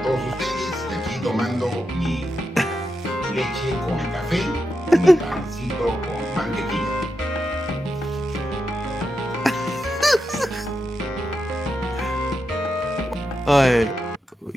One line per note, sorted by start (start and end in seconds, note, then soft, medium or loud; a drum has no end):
0.00 0.50 G#1 medium
0.00 0.40 G#2 medium
0.00 0.41 G#4 loud
0.06 0.34 D#3 medium
0.06 0.34 D#4 medium
0.06 0.34 D#5 medium
0.06 high bongo medium
0.06 high conga soft
0.06 long guiro medium
0.23 high conga soft
0.39 0.73 C3 medium
0.39 0.67 G#3 medium
0.39 0.67 G#4 medium
0.39 0.74 C5 medium
0.39 0.67 C5 medium
0.39 high bongo medium
0.39 high conga medium
0.39 high timbale medium
0.39 low timbale medium
0.39 short guiro medium
0.39 claves medium
0.56 1.02 D#2 medium
0.56 high bongo soft
0.56 short guiro medium
0.71 0.90 A#2 medium
0.71 0.86 D#3 medium
0.71 0.86 D#4 medium
0.71 0.90 A#4 medium
0.71 0.86 D#5 medium
0.71 high bongo medium
0.71 high conga soft
0.71 high timbale medium
0.71 long guiro medium
0.71 claves medium
0.88 1.16 G#2 medium
0.88 1.17 G#3 medium
0.88 1.18 G#4 medium
0.88 1.17 G#4 medium
0.88 1.17 C5 medium
0.88 high bongo soft
0.88 high conga soft
0.88 high timbale medium
1.06 1.83 G2 medium
1.06 high bongo medium
1.06 low bongo medium
1.06 high conga medium
1.06 low timbale medium
1.06 short guiro medium
1.15 1.23 F#2 soft
1.15 1.24 F#4 medium
1.21 1.55 G2 medium
1.21 1.50 C#3 medium
1.21 1.50 C#4 medium
1.21 1.56 G4 medium
1.21 1.50 C#5 medium
1.21 high bongo soft
1.21 high conga medium
1.21 high timbale medium
1.21 short guiro medium
1.39 high bongo medium
1.39 high conga soft
1.39 high timbale medium
1.39 long guiro medium
1.39 claves medium
1.56 1.69 F3 medium
1.56 1.70 F4 medium
1.56 1.70 G4 medium
1.56 high conga soft
1.72 1.86 F3 medium
1.72 1.86 F4 medium
1.72 1.86 G4 medium
1.72 high bongo medium
1.72 high conga medium
1.72 high timbale medium
1.72 low timbale medium
1.72 short guiro medium
1.88 2.35 C2 medium
1.88 2.16 C3 medium
1.88 2.16 C4 medium
1.88 2.16 C5 medium
1.88 high bongo soft
1.88 high timbale medium
1.88 short guiro medium
1.88 claves medium
2.05 high bongo medium
2.05 high conga soft
2.05 long guiro medium
2.22 2.49 E3 medium
2.22 2.50 E4 medium
2.22 2.50 G4 medium
2.22 high bongo soft
2.22 high conga soft
2.22 high timbale medium
2.38 3.15 F2 medium
2.38 high bongo medium
2.38 low bongo medium
2.38 high conga medium
2.38 high timbale medium
2.38 low timbale medium
2.38 short guiro medium
2.38 claves medium
2.55 2.86 G2 medium
2.55 2.69 F3 medium
2.55 2.69 F4 medium
2.55 2.87 G4 loud
2.55 2.69 F5 medium
2.55 high bongo soft
2.55 short guiro medium
2.71 2.99 F3 medium
2.71 2.99 F4 medium
2.71 2.99 F5 medium
2.71 high bongo medium
2.71 high conga soft
2.71 long guiro medium
2.88 high conga soft
3.05 3.21 C3 medium
3.05 3.32 G#3 medium
3.05 3.32 G#4 medium
3.05 3.32 C5 medium
3.05 3.21 C5 medium
3.05 high bongo medium
3.05 high conga medium
3.05 high timbale medium
3.05 low timbale medium
3.05 short guiro medium
3.05 claves medium
3.21 3.67 C2 medium
3.21 3.30 A#2 medium
3.21 3.31 A#4 loud
3.21 high bongo soft
3.21 short guiro medium
3.38 3.69 G#2 medium
3.38 3.52 F3 medium
3.38 3.52 F4 medium
3.38 3.70 G#4 loud
3.38 3.52 F5 medium
3.38 high bongo medium
3.38 high conga soft
3.38 high timbale medium
3.38 long guiro medium
3.38 claves medium
3.55 3.82 G#3 medium
3.55 3.82 G#4 medium
3.55 3.82 C5 medium
3.55 high bongo soft
3.55 high conga soft
3.55 high timbale medium
3.71 4.48 A#1 medium
3.71 3.89 F2 medium
3.71 3.90 F4 medium
3.71 high bongo medium
3.71 low bongo medium
3.71 high conga medium
3.71 low timbale medium
3.71 short guiro medium
3.88 4.37 G#2 medium
3.88 4.15 F3 medium
3.88 4.15 F4 medium
3.88 4.38 G#4 loud
3.88 4.15 F5 medium
3.88 high bongo soft
3.88 high conga medium
3.88 high timbale medium
3.88 short guiro medium
4.04 high bongo medium
4.04 high conga soft
4.04 high timbale medium
4.04 long guiro medium
4.04 claves medium
4.21 4.35 G#3 medium
4.21 4.35 G#4 medium
4.21 4.35 A#4 medium
4.21 high conga soft
4.38 4.62 A#2 medium
4.38 4.51 G#3 medium
4.38 4.51 G#4 medium
4.38 4.51 A#4 medium
4.38 4.62 A#4 medium
4.38 high bongo medium
4.38 high conga medium
4.38 high timbale medium
4.38 low timbale medium
4.38 short guiro medium
4.54 5.00 D#2 medium
4.54 4.81 G3 medium
4.54 4.81 G4 medium
4.54 4.82 G5 medium
4.54 high bongo soft
4.54 high timbale medium
4.54 short guiro medium
4.54 claves medium
4.64 4.72 D#2 soft
4.64 4.73 D#4 soft
4.71 5.20 F2 medium
4.71 5.21 F4 medium
4.71 high bongo medium
4.71 high conga soft
4.71 long guiro medium
4.87 5.14 A#3 medium
4.87 5.15 A#4 medium
4.87 5.15 C#5 medium
4.87 high bongo medium
4.87 high conga soft
4.87 high timbale medium
5.03 5.81 G#1 medium
5.03 low bongo loud
5.03 high conga medium
5.03 high timbale medium
5.03 short guiro medium
5.03 claves medium
5.20 5.34 G#3 medium
5.20 5.34 G#4 medium
5.20 5.34 G#5 medium
5.20 low bongo medium
5.20 low timbale medium
5.20 short guiro medium
5.37 5.64 G#3 medium
5.37 5.64 G#4 medium
5.37 5.64 G#5 medium
5.37 high bongo medium
5.37 high conga soft
5.37 long guiro medium
5.54 high conga soft
5.70 6.06 G2 medium
5.70 5.84 C4 medium
5.70 6.06 G4 medium
5.70 5.84 C5 medium
5.70 5.84 D#5 medium
5.70 high bongo medium
5.70 high conga medium
5.70 high timbale medium
5.70 low timbale medium
5.70 short guiro medium
5.70 claves medium
5.86 6.33 C2 medium
5.86 6.14 G#3 medium
5.86 6.14 G#4 medium
5.86 6.14 G#5 medium
5.86 high bongo soft
5.86 short guiro medium
6.03 6.37 G#2 medium
6.03 6.39 G#4 medium
6.03 high bongo medium
6.03 high conga soft
6.03 high timbale medium
6.03 long guiro medium
6.03 claves medium
6.20 6.47 C4 medium
6.20 6.47 C5 medium
6.20 6.47 D#5 medium
6.20 high bongo soft
6.20 high conga soft
6.20 high timbale medium
6.36 7.13 G#1 medium
6.36 6.71 A#2 medium
6.36 6.72 A#4 loud
6.36 high bongo medium
6.36 low bongo medium
6.36 high conga medium
6.36 low timbale medium
6.36 short guiro medium
6.53 6.80 G#3 medium
6.53 6.80 G#4 medium
6.53 6.80 G#5 medium
6.53 high bongo soft
6.53 high conga medium
6.53 high timbale medium
6.53 short guiro medium
6.69 7.02 C3 medium
6.69 7.03 C5 loud
6.69 high bongo medium
6.69 high conga soft
6.69 high timbale medium
6.69 long guiro medium
6.69 claves medium
6.86 7.13 C4 medium
6.86 7.13 C5 medium
6.86 7.13 D#5 medium
6.86 high conga soft
7.02 high bongo medium
7.02 high conga medium
7.02 high timbale medium
7.02 low timbale medium
7.02 short guiro medium
7.19 7.50 D#2 medium
7.19 7.81 D#3 medium
7.19 7.46 C4 medium
7.19 7.46 C5 medium
7.19 7.47 D#5 medium
7.19 7.82 D#5 loud
7.19 high bongo soft
7.19 high timbale medium
7.19 short guiro medium
7.19 claves medium
7.36 high bongo medium
7.36 high conga soft
7.36 long guiro medium
7.52 7.67 D#2 medium
7.52 7.79 C4 medium
7.52 7.79 C5 medium
7.52 7.80 D#5 medium
7.52 high bongo soft
7.52 high conga soft
7.52 high timbale medium
7.68 8.46 C#2 medium
7.68 high bongo medium
7.68 low bongo medium
7.68 high conga medium
7.68 high timbale medium
7.68 low timbale medium
7.68 short guiro medium
7.68 claves medium
7.85 7.99 G#3 medium
7.85 7.99 G#4 medium
7.85 7.99 G#5 medium
7.85 high bongo soft
7.85 high conga medium
7.85 short guiro medium
8.01 8.29 G#3 medium
8.01 8.29 G#4 medium
8.01 8.29 G#5 medium
8.01 high bongo medium
8.01 high conga soft
8.01 long guiro medium
8.19 high conga soft
8.35 8.71 G2 medium
8.35 8.49 C4 medium
8.35 8.71 G4 medium
8.35 8.49 C5 medium
8.35 8.49 C#5 medium
8.35 high bongo medium
8.35 high conga loud
8.35 high timbale medium
8.35 low timbale medium
8.35 short guiro medium
8.35 claves medium
8.51 8.98 G#1 medium
8.51 8.79 G#3 medium
8.51 8.79 G#4 medium
8.51 8.79 G#5 medium
8.51 high bongo soft
8.51 short guiro medium
8.68 9.03 G#2 medium
8.68 9.03 G#4 medium
8.68 high bongo medium
8.68 high conga soft
8.68 high timbale medium
8.68 long guiro medium
8.68 claves medium
8.84 9.12 C3 medium
8.84 9.12 C5 medium
8.84 9.12 C#5 medium
8.84 high bongo soft
8.84 high conga soft
8.84 high timbale medium
9.01 9.78 A#1 medium
9.01 9.36 A#2 medium
9.01 9.36 A#4 medium
9.01 high bongo medium
9.01 low bongo medium
9.01 high conga medium
9.01 low timbale medium
9.01 short guiro medium
9.18 9.45 G#3 medium
9.18 9.45 G#4 medium
9.18 9.45 G#5 medium
9.18 high bongo soft
9.18 high conga medium
9.18 high timbale medium
9.18 short guiro medium
9.34 9.84 C3 medium
9.34 9.84 C5 loud
9.34 high bongo medium
9.34 high conga soft
9.34 high timbale medium
9.34 long guiro medium
9.34 claves medium
9.51 9.78 A#3 medium
9.51 9.79 A#4 medium
9.51 9.79 F5 medium
9.51 high conga soft
9.67 high bongo medium
9.67 high conga medium
9.67 high timbale medium
9.67 low timbale medium
9.67 short guiro medium
9.84 10.30 D#2 medium
9.84 10.15 C#3 medium
9.84 10.11 A#3 medium
9.84 10.11 A#4 medium
9.84 10.15 C#5 medium
9.84 10.12 C#5 medium
9.84 high bongo soft
9.84 high timbale medium
9.84 short guiro medium
9.84 claves medium
10.00 high bongo medium
10.00 high conga soft
10.00 long guiro medium
10.17 10.45 A#3 medium
10.17 10.45 A#4 medium
10.17 10.45 C#5 medium
10.17 high bongo soft
10.17 high conga soft
10.17 high timbale medium
10.33 11.11 G#1 medium
10.33 high bongo medium
10.33 low bongo medium
10.33 high conga medium
10.33 high timbale medium
10.33 low timbale medium
10.33 short guiro medium
10.33 claves medium
10.50 10.64 G#3 medium
10.50 10.64 G#4 medium
10.50 10.64 G#5 medium
10.50 high bongo soft
10.50 short guiro medium
10.67 10.94 G#3 medium
10.67 10.94 G#4 medium
10.67 10.94 G#5 medium
10.67 high bongo medium
10.67 high conga soft
10.67 long guiro medium
10.84 high conga soft
11.00 11.35 G2 medium
11.00 11.14 C4 medium
11.00 11.35 G4 medium
11.00 11.14 C5 medium
11.00 11.14 D#5 medium
11.00 high bongo medium
11.00 high conga medium
11.00 high timbale medium
11.00 low timbale medium
11.00 short guiro medium
11.00 claves medium
11.16 11.63 D#2 medium
11.16 11.44 G#3 medium
11.16 11.44 G#4 medium
11.16 11.44 G#5 medium
11.16 high bongo soft
11.16 short guiro medium
11.33 11.66 G#2 medium
11.33 11.67 G#4 loud
11.33 high bongo medium
11.33 high conga soft
11.33 high timbale medium
11.33 long guiro medium
11.33 claves medium
11.49 11.77 C4 medium
11.49 11.77 C5 medium
11.49 11.77 D#5 medium
11.49 high bongo soft
11.49 high conga soft
11.49 high timbale medium
11.66 12.43 C2 medium
11.66 12.01 A#2 medium
11.66 12.02 A#4 medium
11.66 high bongo medium
11.66 low bongo medium
11.66 high conga medium
11.66 low timbale medium
11.66 short guiro medium
11.82 12.10 F#3 medium
11.82 12.10 F#4 medium
11.82 12.10 F#5 medium
11.82 high bongo soft
11.82 high conga medium
11.82 high timbale medium
11.82 short guiro medium
11.99 12.33 C3 medium
11.99 12.33 C5 loud
11.99 high bongo medium
11.99 high conga soft
11.99 high timbale medium
11.99 long guiro medium
11.99 claves medium
12.15 12.43 A#3 medium
12.15 12.43 A#4 medium
12.15 12.43 C5 medium
12.15 high conga soft
12.32 high bongo medium
12.32 high conga loud
12.32 high timbale medium
12.32 low timbale medium
12.32 short guiro medium
12.48 12.79 F2 loud
12.48 13.11 D#3 medium
12.48 12.76 A3 medium
12.48 12.76 A4 medium
12.48 12.76 C5 medium
12.48 13.12 D#5 loud
12.48 high bongo soft
12.48 high timbale medium
12.48 short guiro medium
12.48 claves medium
12.65 high bongo medium
12.65 high conga soft
12.65 long guiro medium
12.81 12.97 C2 medium
12.81 13.09 A3 medium
12.81 13.09 A4 medium
12.81 13.09 C5 medium
12.81 high bongo soft
12.81 high conga soft
12.81 high timbale medium
12.98 13.75 A#1 medium
12.98 high bongo medium
12.98 low bongo medium
12.98 high conga medium
12.98 high timbale medium
12.98 low timbale medium
12.98 short guiro medium
12.98 claves medium
13.15 13.29 F3 medium
13.15 13.29 F4 medium
13.15 13.29 F5 medium
13.15 high bongo soft
13.15 high conga medium
13.15 short guiro medium
13.31 13.59 F3 medium
13.31 13.59 F4 medium
13.31 13.59 F5 medium
13.31 high bongo medium
13.31 high conga soft
13.31 long guiro medium
13.48 high conga soft
13.64 13.99 G2 medium
13.64 13.78 G#3 medium
13.64 13.99 G4 medium
13.64 13.79 G#4 medium
13.64 13.79 A#4 medium
13.64 high bongo medium
13.64 high conga medium
13.64 high timbale medium
13.64 low timbale medium
13.64 short guiro medium
13.64 claves medium
13.81 14.16 F2 medium
13.81 14.09 F3 medium
13.81 14.09 F4 medium
13.81 14.09 F5 medium
13.81 high bongo soft
13.81 short guiro medium
13.97 14.16 G#2 medium
13.97 14.16 G#4 medium
13.97 high bongo medium
13.97 high conga soft
13.97 high timbale medium
13.97 long guiro medium
13.97 claves medium